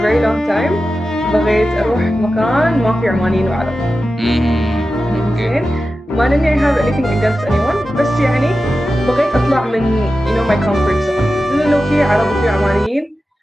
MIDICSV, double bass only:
0, 0, Header, 1, 2, 480
1, 0, Start_track
1, 0, Key_signature, -3, "major"
1, 0, Tempo, 461894
1, 575, Time_signature, 4, 2, 24, 8
1, 6343, Key_signature, -3, "minor"
1, 13368, End_track
2, 0, Start_track
2, 0, Title_t, "Double bass"
2, 0, Program_c, 0, 43
2, 89, Note_on_c, 0, 39, 90
2, 294, Note_off_c, 0, 39, 0
2, 574, Note_on_c, 0, 41, 85
2, 1259, Note_off_c, 0, 41, 0
2, 1296, Note_on_c, 0, 36, 79
2, 1980, Note_off_c, 0, 36, 0
2, 2015, Note_on_c, 0, 41, 88
2, 2217, Note_off_c, 0, 41, 0
2, 2254, Note_on_c, 0, 32, 60
2, 2490, Note_off_c, 0, 32, 0
2, 2496, Note_on_c, 0, 34, 86
2, 3179, Note_off_c, 0, 34, 0
2, 3216, Note_on_c, 0, 29, 89
2, 3898, Note_off_c, 0, 29, 0
2, 3940, Note_on_c, 0, 34, 100
2, 4138, Note_off_c, 0, 34, 0
2, 4414, Note_on_c, 0, 39, 93
2, 5096, Note_off_c, 0, 39, 0
2, 5137, Note_on_c, 0, 34, 95
2, 5824, Note_off_c, 0, 34, 0
2, 5856, Note_on_c, 0, 39, 94
2, 6061, Note_off_c, 0, 39, 0
2, 6348, Note_on_c, 0, 36, 96
2, 7033, Note_off_c, 0, 36, 0
2, 7067, Note_on_c, 0, 31, 88
2, 7269, Note_off_c, 0, 31, 0
2, 7308, Note_on_c, 0, 32, 104
2, 7510, Note_off_c, 0, 32, 0
2, 7789, Note_on_c, 0, 39, 98
2, 7990, Note_off_c, 0, 39, 0
2, 8031, Note_on_c, 0, 32, 71
2, 8260, Note_off_c, 0, 32, 0
2, 8266, Note_on_c, 0, 34, 105
2, 8946, Note_off_c, 0, 34, 0
2, 8982, Note_on_c, 0, 29, 99
2, 9182, Note_off_c, 0, 29, 0
2, 9219, Note_on_c, 0, 35, 97
2, 9421, Note_off_c, 0, 35, 0
2, 9700, Note_on_c, 0, 35, 108
2, 9898, Note_off_c, 0, 35, 0
2, 10177, Note_on_c, 0, 36, 95
2, 10857, Note_off_c, 0, 36, 0
2, 10897, Note_on_c, 0, 31, 97
2, 11095, Note_off_c, 0, 31, 0
2, 11141, Note_on_c, 0, 38, 99
2, 11337, Note_off_c, 0, 38, 0
2, 11619, Note_on_c, 0, 33, 101
2, 11815, Note_off_c, 0, 33, 0
2, 11861, Note_on_c, 0, 29, 71
2, 12089, Note_off_c, 0, 29, 0
2, 12096, Note_on_c, 0, 31, 104
2, 12777, Note_off_c, 0, 31, 0
2, 12816, Note_on_c, 0, 38, 88
2, 13368, Note_off_c, 0, 38, 0
2, 13368, End_track
0, 0, End_of_file